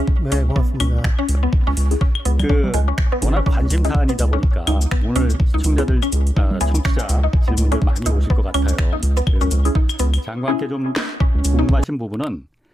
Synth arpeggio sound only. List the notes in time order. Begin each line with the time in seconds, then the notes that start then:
0.32 C#4
0.56 B3
0.80 C#4
1.19 C#4
1.43 B3
1.67 C#4
2.01 C#4
2.25 B3
2.50 C#4
2.74 G#3
2.88 C#4
3.12 B3
3.36 C#4
3.46 C#4
3.85 D#4
4.09 B3
4.33 C#4
4.67 D#4
4.91 B3
5.16 C#4
5.54 D#4
5.78 B3
6.02 C#4
6.37 D#4
6.61 B3
6.85 C#4
7.23 D#4
7.48 B3
7.72 C#4
8.06 D#4
8.30 B3
8.54 C#4
8.93 D#4
9.17 B3
9.41 C#4
9.75 D#4
9.99 B3
11.20 C#4
11.59 D#4